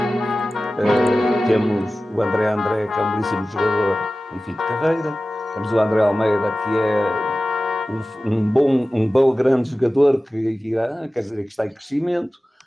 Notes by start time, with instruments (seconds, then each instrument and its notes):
Already playing: string section B2 G#3 A#3 F#4
0.19 trumpet section B3 G#4
0.53 trumpet section F#3 D#4 A#4
0.84 string section B2 G#3 A#3 F#4, trumpet section F#3 D#4 A#4
2.20 trumpet section F#3 F4 A#4
2.55 trumpet section G#3 F4 G#4
2.88 trumpet section G#3 F4 G#4
3.22 trumpet section F#3 F4 A#4
3.56 trumpet section F#3 F4 A#4
4.57 trumpet section F#3 F4 A#4